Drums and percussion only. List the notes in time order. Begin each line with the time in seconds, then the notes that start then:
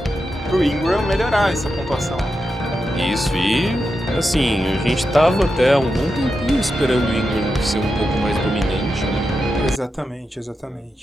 0.06 kick, floor tom
0.45 floor tom
0.72 floor tom
0.98 floor tom
1.11 kick, floor tom
1.38 floor tom
1.52 floor tom
1.92 floor tom, mid tom
2.19 kick, floor tom
2.60 floor tom
2.87 floor tom
3.13 floor tom
3.26 kick, floor tom
3.53 floor tom
3.67 floor tom
4.07 floor tom, mid tom
4.34 kick, floor tom
4.48 mid tom
4.75 floor tom
4.88 snare
5.02 floor tom
5.27 floor tom
5.42 kick, floor tom
5.82 floor tom, mid tom
5.95 kick, snare, mid tom
6.09 floor tom
6.22 floor tom
6.49 kick, floor tom, crash
6.89 floor tom
7.15 floor tom
7.42 floor tom
7.55 kick, floor tom
7.82 floor tom
7.96 floor tom
8.35 floor tom, mid tom
8.62 kick, floor tom
9.02 floor tom
9.29 floor tom
9.55 floor tom
9.68 kick, floor tom